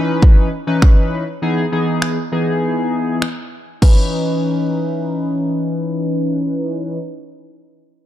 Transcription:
Already playing: E3 C#4 D#4 B4
0.22 kick
0.67 E3 C#4 D#4 B4
0.82 finger snap, kick
1.42 E3 B3 D#4 G#4
1.72 E3 B3 D#4 G#4
2.02 finger snap
2.32 E3 B3 D#4 G#4
3.22 finger snap
3.82 E3 C#4 D#4 B4, kick, crash

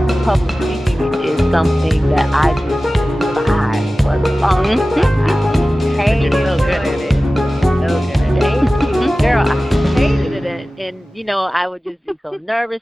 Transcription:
Already playing: C#2
0.08 A#3 D#4 F4, cross-stick, closed hi-hat, shaker
0.23 closed hi-hat, shaker
0.35 kick, closed hi-hat, shaker
0.49 cross-stick, shaker
0.59 A#3 D#4 F#4, closed hi-hat, shaker
0.74 closed hi-hat, shaker
0.86 G#1, kick, closed hi-hat, shaker
0.99 C4 D#4 G#4, shaker
1.11 C4 D#4 G#4, cross-stick, closed hi-hat, shaker
1.25 closed hi-hat, shaker
1.37 F2 C4 D#4 G#4, kick, cross-stick, closed hi-hat, shaker
1.51 shaker
1.63 D#2 C4 D#4 G#4, closed hi-hat, shaker
1.78 closed hi-hat, shaker
1.91 C#2, kick, closed hi-hat, shaker
2.03 C#4 F4 G#4
2.15 C#4 F4 G#4, cross-stick, closed hi-hat, shaker
2.32 closed hi-hat
2.43 F4, kick, closed hi-hat, shaker
2.56 cross-stick, shaker
2.67 C#4 F4 G#4, closed hi-hat, shaker
2.83 A#4, closed hi-hat, shaker
2.95 A#1 G#4, kick, closed hi-hat, shaker
3.07 D4 F4 A#4, shaker
3.20 D4 F4 G#4 C5, cross-stick, closed hi-hat, shaker
3.35 A#4, closed hi-hat
3.46 G#2 D4 F4 G#4 A#4, kick, closed hi-hat, shaker
3.61 shaker
3.72 D4 F4 A#4, closed hi-hat, shaker
3.87 closed hi-hat
3.99 C#2, kick, closed hi-hat, shaker
4.12 D#4 F#4 A#4
4.24 D#4 F#4 A#4, cross-stick, closed hi-hat, shaker
4.39 closed hi-hat
4.51 F#4, kick, closed hi-hat, shaker
4.64 cross-stick, shaker
4.76 D#4 F#4 G#4 A#4, closed hi-hat, shaker
4.90 A#4, closed hi-hat, shaker
5.02 G#1 C5, kick, closed hi-hat, shaker
5.16 C4 D#4 G#4, shaker
5.28 C4 D#4 G#4 A#4, cross-stick, closed hi-hat, shaker
5.42 G#4, closed hi-hat
5.54 D#2 C4 D#4 F4 G#4, kick, cross-stick, closed hi-hat, shaker
5.68 shaker
5.80 C4 D#4 G#4, closed hi-hat, shaker
5.94 closed hi-hat
6.06 C#2, kick, closed hi-hat, shaker
6.20 G#3 C#4 F4
6.32 G#3 C#4 F4 C#5, cross-stick, closed hi-hat, shaker
6.46 closed hi-hat
6.59 C5, kick, closed hi-hat, shaker
6.73 cross-stick, shaker
6.84 G#3 C#4 F4 A#4, closed hi-hat, shaker
6.98 closed hi-hat, shaker
7.11 C#2, kick, closed hi-hat, shaker
7.23 A#3 C#4 F4, shaker
7.35 A#3 C#4 D#4 G#4, cross-stick, closed hi-hat, shaker
7.49 closed hi-hat
7.61 F2 A#3 C#4 F#4 G#4, kick, closed hi-hat, shaker
7.77 shaker
7.88 A#3 C#4 F4, closed hi-hat, shaker
8.02 closed hi-hat
8.14 C#2, kick, closed hi-hat, shaker
8.27 A#3 D#4 F#4, shaker
8.40 A#3 D#4 G#4, cross-stick, closed hi-hat, shaker
8.49 G#4
8.54 G#4, closed hi-hat
8.62 G#4
8.67 G#4, kick, closed hi-hat, shaker
8.79 G#4, cross-stick, shaker
8.93 A#3 D#4 F#4, closed hi-hat, shaker
9.06 F4, closed hi-hat, shaker
9.19 C#2 D#4, kick, closed hi-hat, shaker
9.32 C4 D#4 G#4, shaker
9.45 C4 D#4 G#4, cross-stick, closed hi-hat, shaker
9.60 closed hi-hat
9.70 D#2 C4 D#4 G#4, kick, snare, shaker
9.84 snare, shaker
9.95 C#2 C#4 F4 G#4, kick, crash, shaker

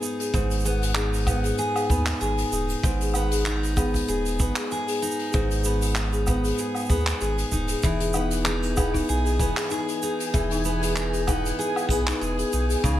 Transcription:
Already playing: G#2 B3 G#4
0.03 D#4, shaker
0.20 G#4, open hi-hat, shaker
0.34 G#1 G#2, kick, shaker
0.51 open hi-hat, shaker
0.60 shaker
0.65 B3 G#4, shaker
0.70 shaker
0.82 open hi-hat, shaker
0.95 D#4 G#4, clap, shaker
1.14 open hi-hat, shaker
1.17 open hi-hat
1.20 open hi-hat
1.24 B3, kick, open hi-hat, low woodblock, shaker
1.43 G#4, open hi-hat, shaker
1.58 G#4, shaker
1.75 G#4, open hi-hat, low woodblock, shaker
1.90 D#2 B3, kick, shaker
2.06 clap, open hi-hat, shaker
2.21 G#1 G#4, shaker
2.38 open hi-hat, shaker
2.51 D#1 D#4 G#4, shaker
2.69 open hi-hat, shaker
2.83 G#1 G#2, kick, shaker
3.01 G#4, open hi-hat, shaker
3.14 B3, low woodblock, shaker
3.31 G#4, open hi-hat, shaker
3.46 D#4, clap, shaker
3.63 open hi-hat, shaker
3.77 B3 G#4, kick, low woodblock, shaker
3.94 kick, open hi-hat, shaker
4.08 D#1 G#4, shaker
4.26 open hi-hat, shaker
4.39 G#1 B3, kick, shaker
4.56 G#4, clap, open hi-hat, shaker
4.71 G#4, shaker
4.88 G#4, open hi-hat, shaker
5.02 D#4, shaker
5.11 shaker
5.19 open hi-hat
5.32 G#1 G#2 G#4, kick, shaker
5.51 open hi-hat, shaker
5.63 B3 G#4, shaker
5.82 open hi-hat, shaker
5.95 D#4, clap, shaker
6.13 G#4, shaker
6.27 B3, kick, low woodblock, shaker
6.44 G#4, open hi-hat, shaker
6.48 open hi-hat
6.54 open hi-hat
6.58 G#4, shaker
6.75 open hi-hat, low woodblock, shaker
6.79 shaker
6.85 shaker
6.90 D#2 B3 G#4, kick, shaker
6.96 shaker
7.00 shaker
7.06 clap, open hi-hat, shaker
7.21 G#1 G#4, shaker
7.38 open hi-hat, shaker
7.52 D#1 D#4, kick, shaker
7.68 G#4, open hi-hat, shaker
7.82 E1 E3 G#4 G#5, kick, shaker
8.00 G#4, open hi-hat, shaker
8.13 B3 D#4, low woodblock, shaker
8.31 open hi-hat, shaker
8.44 D#4 G#4, clap, shaker
8.63 open hi-hat, shaker
8.75 B3 G#4, kick, low woodblock, shaker
8.94 D#4, kick, open hi-hat, shaker
9.09 B1 G#4, shaker
9.25 G#4, open hi-hat, shaker
9.39 E1 B3, kick, shaker
9.56 G#4, clap, open hi-hat, shaker
9.70 D#4 G#4, shaker
9.88 open hi-hat, shaker
10.02 D#4 G#4, shaker
10.20 open hi-hat, shaker
10.33 E1 E3 G#4, kick, shaker
10.50 D#4, open hi-hat, shaker
10.65 B3, shaker
10.82 G#4, open hi-hat, shaker
10.96 D#4, clap, shaker
11.13 G#4, open hi-hat, shaker
11.27 B3 D#4, kick, low woodblock, shaker
11.46 open hi-hat, shaker
11.59 G#4, shaker
11.76 open hi-hat, low woodblock, shaker
11.89 B1 B3 G#4, kick, shaker
12.07 D#4, clap, open hi-hat, shaker
12.21 E1 G#4, shaker
12.38 G#4, open hi-hat, shaker
12.53 B1 D#4, shaker
12.69 G#4, open hi-hat, shaker
12.84 C#2 C#3 D#4, kick, shaker

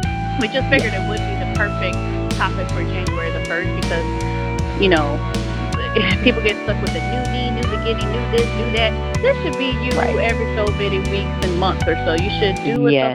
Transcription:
Already playing: A3 D4 F#4
0.03 A1 A2 E3 G3 C#4 E4 G4 A4 C#5 G5, kick, ride
0.07 E4
0.23 A3
0.39 C#4 E4 G4 E5, ride
0.45 G3
0.60 A1 A3
0.78 A1 E3 G3 C#4 F#5, snare, ride, tambourine
0.82 C#4 E4
0.99 A3
1.16 A1 C#4 E4, ride
1.22 G3
1.37 A3
1.54 A1 A2 E3 G3 C#4 E5, kick, ride
1.58 E4
1.75 A3
1.91 A1 C#4 E4 G4, ride
1.96 G3
2.13 A3
2.29 A1 E3 G3 C#4, snare, ride, tambourine
2.34 C#4 E4
2.50 A3
2.67 G1 C#4 E4, ride
2.73 G3
2.89 A3
3.05 A#1 A#2 E3 A#3 C#4 A#4 C#5 F#5, kick, ride
3.10 F#4
3.27 A#3
3.43 C#4 F#4, ride
3.49 A#3
3.64 A#1 A#3
3.81 A#1 E3 A#3 C#4 A#4, snare, ride, tambourine
3.86 C#4 F#4
4.03 A#3
4.19 A#1 C#4 F#4, ride
4.25 A#3
4.40 A#3
4.58 A#1 A#2 E3 A#3 C#4, kick, ride
4.62 F#4
4.78 A#3
4.94 A#1 C#4 F#4 C#6, ride
5.00 A#3
5.16 A#3
5.20 E5
5.34 A#1 E3 A#3 C#4, snare, ride, tambourine
5.38 C#4 F#4
5.53 A#3
5.72 A#1 C#4 F#4 C#5, kick, ride
5.78 A#3
5.91 A#3
6.11 B1 B2 F#3 A3 D4 F#4 B4 D5 A5, kick, ride
6.15 F#4
6.30 A3
6.48 D4 F#4, ride
6.54 A3
6.68 B1 A3
6.86 B1 F#3 A3 D4 D5 F#5, snare, ride, tambourine
6.90 D4 F#4
7.06 A3
7.24 B1 D4 F#4, ride
7.30 A3
7.44 A3
7.61 B1 B2 F#3 A3 D4 E5, kick, ride
7.66 F#4
7.82 A3
7.99 B1 D4 F#4, ride
8.06 A3
8.16 A3 D5
8.37 B1 F#3 A3 D4 D5, snare, ride, tambourine
8.41 D4 F#4
8.58 A3
8.75 C#2 D4 F#4 D5, ride
8.81 A3
8.96 A3
9.14 D2 D3 F#3 A3 B3 F#4 B4, kick, ride
9.34 B3
9.51 B3 F#4 A4, ride
9.57 A3
9.72 D2 B3
9.89 D2 D3 A3 D4 B4, snare, ride, tambourine
9.93 B3 F#4
10.10 B3
10.28 D2 B3 D4 F#4, ride
10.33 A3
10.48 B3
10.66 D2 D3 F#3 A3 B3 D5, kick, ride
10.70 F#4
10.86 B3
11.04 D2 B3 F#4 A4, ride
11.10 A3
11.25 B3
11.41 D2 D3 A3 D4, snare, ride, tambourine
11.46 B3 F#4
11.62 B3
11.79 G1 B3 F#4 B4 F#5, kick, ride
11.85 A3
12.00 B3
12.17 A1 A2 E3 G3 C#4 G4 C#5 E5 G5, kick, ride
12.21 E4
12.37 A3
12.55 C#4 E4 G4, ride
12.61 G3

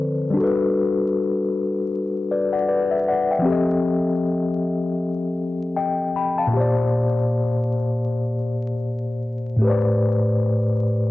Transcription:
Already playing: D3 F3 C4 A4 B4 C5
0.30 G3 D4
0.37 F#4 A4
0.44 B4
2.31 B4 D5
2.53 D5 F#5
2.68 B4 D5
2.91 E5
3.08 D5 F#5
3.31 E5 G5
3.39 F3 C4
3.45 G4 A4
3.52 D#5
5.76 D#5 G5
6.16 G5 B5
6.38 F5 A5
6.47 A#2 A#3
6.54 G4 C5
6.60 D5
9.57 A2 A3
9.62 G4 B4
9.67 C5 D5

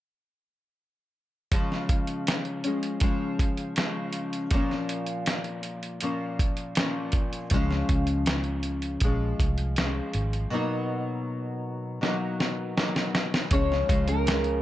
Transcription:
1.52 C#3 F3 G#3 C#4, kick, closed hi-hat
1.72 snare
1.89 kick, closed hi-hat
2.07 closed hi-hat
2.27 snare, closed hi-hat
2.45 closed hi-hat
2.64 F3 G#3 C#4, closed hi-hat
2.83 closed hi-hat
3.00 C#3 F3 G#3 C#4, kick, closed hi-hat
3.39 kick, closed hi-hat
3.57 closed hi-hat
3.76 C#3 F3 G#3 C#4, snare, closed hi-hat
4.13 closed hi-hat
4.33 closed hi-hat
4.51 A#2 F3 A#3 C#4, kick, closed hi-hat
4.71 snare
4.89 closed hi-hat
5.07 closed hi-hat
5.26 snare, closed hi-hat
5.44 closed hi-hat
5.63 closed hi-hat
5.83 closed hi-hat
6.01 A#2 F3 A#3 C#4, closed hi-hat
6.39 kick, closed hi-hat
6.57 closed hi-hat
6.75 A#2 F3 A#3 C#4, snare, closed hi-hat
7.12 kick, closed hi-hat
7.33 closed hi-hat
7.50 C#2 C#3 F3 G#3, kick, closed hi-hat
7.55 C#4
7.71 snare
7.89 C#2, kick, closed hi-hat
8.07 closed hi-hat
8.26 snare, closed hi-hat
8.44 closed hi-hat
8.63 closed hi-hat
8.82 closed hi-hat
9.00 A#1 F3 G#3, kick, closed hi-hat
9.05 C#4
9.39 C2, kick, closed hi-hat
9.58 closed hi-hat
9.76 F3 G#3 C#4, snare, closed hi-hat
10.14 G#1, closed hi-hat
10.33 closed hi-hat
10.50 B2 F#3 A#3 D#4
12.01 B2 F#3 A#3 D#4, snare
12.40 snare
12.77 B2 F#3 A#3 D#4, snare
12.96 snare
13.15 snare
13.34 snare
13.51 C#2 C#3 F3 G#3 C#4 C#5, kick, closed hi-hat
13.72 snare
13.88 C#2 C#3 F3 G#3 C#4, kick, closed hi-hat
14.08 F3 G#3 C#4 A#4, closed hi-hat
14.26 C#3 F3 G#3 C#4, snare, closed hi-hat
14.44 closed hi-hat

